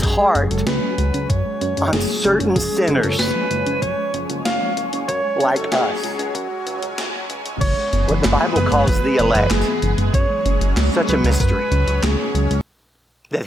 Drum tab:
CC |----------------|----------------|----------------|x---------------|
HH |x-xxx-xxx-xxx-xx|x-xxx-xxx-xxx-xx|x-xxx-xxx-xxx-xx|x-xxx-xxx-xxx-xx|
CP |----------------|----------------|----------------|----x-------x---|
SD |----o-------o---|----o-------o---|----o-------o---|----o-------o---|
BD |o-------o-------|o-------o-------|o-------o-------|o-------o-------|

CC |----------------|
HH |x-xxx-xxx-xxx-xx|
CP |----x-------x---|
SD |----o-------o---|
BD |o-------o-------|